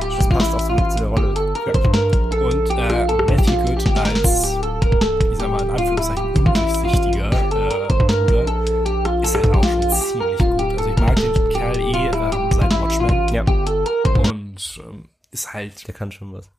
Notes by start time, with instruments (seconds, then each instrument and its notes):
Already playing: 808-style bass D1
0.01 clean electric guitar G4, closed hi-hat
0.20 808-style bass D1, kick, closed hi-hat
0.31 808-style bass A1, clean electric guitar F4, kick
0.40 clean electric guitar E4, snare, closed hi-hat
0.59 closed hi-hat
0.70 clean electric guitar F4
0.78 808-style bass A1, clean electric guitar F4, kick, closed hi-hat
0.97 closed hi-hat
1.17 808-style bass G1, clean electric guitar G4, kick, closed hi-hat
1.36 clean electric guitar A4, closed hi-hat
1.55 clean electric guitar A#4, closed hi-hat
1.74 808-style bass G1, clean electric guitar C5, kick, closed hi-hat
1.85 808-style bass G2, kick
1.93 clean electric guitar A#4, snare, closed hi-hat
2.13 808-style bass A#1, kick, closed hi-hat
2.32 clean electric guitar A4, closed hi-hat
2.51 closed hi-hat
2.70 clean electric guitar G4, closed hi-hat
2.90 clean electric guitar F4, cross-stick, closed hi-hat
3.09 clean electric guitar A4, closed hi-hat
3.19 cross-stick
3.28 808-style bass G2, kick, closed hi-hat
3.38 808-style bass A#1, clean electric guitar G4, kick
3.47 clean electric guitar F4, snare, closed hi-hat
3.67 closed hi-hat
3.77 clean electric guitar G4
3.86 808-style bass G1, clean electric guitar G4, kick, snare, closed hi-hat
3.96 snare
4.05 clean electric guitar A#4, snare, closed hi-hat, open hi-hat
4.10 closed hi-hat
4.15 snare, closed hi-hat
4.20 closed hi-hat
4.24 808-style bass D1, clean electric guitar F4, kick, closed hi-hat
4.44 clean electric guitar G4, closed hi-hat
4.63 clean electric guitar A4, closed hi-hat
4.82 808-style bass D1, clean electric guitar A#4, kick, closed hi-hat
4.92 808-style bass C1, kick
5.01 clean electric guitar A4, snare, closed hi-hat
5.21 808-style bass D1, kick, closed hi-hat
5.40 clean electric guitar G4, closed hi-hat
5.59 closed hi-hat
5.78 clean electric guitar F4, closed hi-hat
5.97 clean electric guitar E4, cross-stick, closed hi-hat
6.17 clean electric guitar G4, closed hi-hat
6.36 808-style bass D1, kick, closed hi-hat
6.46 808-style bass A1, clean electric guitar F4, kick
6.55 clean electric guitar E4, snare, closed hi-hat
6.74 closed hi-hat
6.85 clean electric guitar F4
6.93 808-style bass A1, clean electric guitar F4, kick, closed hi-hat
7.13 closed hi-hat
7.32 808-style bass G1, clean electric guitar G4, kick, closed hi-hat
7.51 clean electric guitar A4, closed hi-hat
7.71 clean electric guitar A#4, closed hi-hat
7.90 808-style bass G1, clean electric guitar C5, kick, closed hi-hat
8.00 808-style bass G2, kick
8.09 clean electric guitar A#4, snare, closed hi-hat
8.28 808-style bass A#1, kick, closed hi-hat
8.47 clean electric guitar A4, closed hi-hat
8.67 closed hi-hat
8.86 clean electric guitar G4, closed hi-hat
9.05 clean electric guitar F4, cross-stick, closed hi-hat
9.24 clean electric guitar A4, closed hi-hat
9.35 cross-stick
9.44 808-style bass G2, kick, closed hi-hat
9.54 808-style bass A#1, clean electric guitar G4, kick
9.63 clean electric guitar F4, snare, closed hi-hat
9.82 closed hi-hat
9.92 clean electric guitar G4
10.01 clean electric guitar G4
10.20 clean electric guitar A#4
10.40 808-style bass D1, clean electric guitar F4, kick, closed hi-hat
10.59 clean electric guitar G4, closed hi-hat
10.78 clean electric guitar A4, closed hi-hat
10.97 808-style bass D1, clean electric guitar A#4, kick, closed hi-hat
11.08 808-style bass C1, kick
11.16 clean electric guitar A4, snare, closed hi-hat
11.36 808-style bass D1, kick, closed hi-hat
11.55 clean electric guitar G4, closed hi-hat
11.74 closed hi-hat
11.94 clean electric guitar F4, closed hi-hat
12.13 clean electric guitar E4, cross-stick, closed hi-hat
12.32 clean electric guitar G4, closed hi-hat
12.51 808-style bass D1, kick, closed hi-hat
12.62 808-style bass A1, clean electric guitar F4, kick
12.71 clean electric guitar E4, snare, closed hi-hat
12.90 closed hi-hat
13.00 clean electric guitar F4
13.09 808-style bass A1, clean electric guitar F4, kick, closed hi-hat
13.28 closed hi-hat
13.47 808-style bass G1, clean electric guitar G4, kick, closed hi-hat
13.67 clean electric guitar A4, closed hi-hat
13.86 clean electric guitar A#4, closed hi-hat
14.05 808-style bass G1, clean electric guitar C5, kick, closed hi-hat
14.15 808-style bass G2, kick
14.24 clean electric guitar A#4, snare, closed hi-hat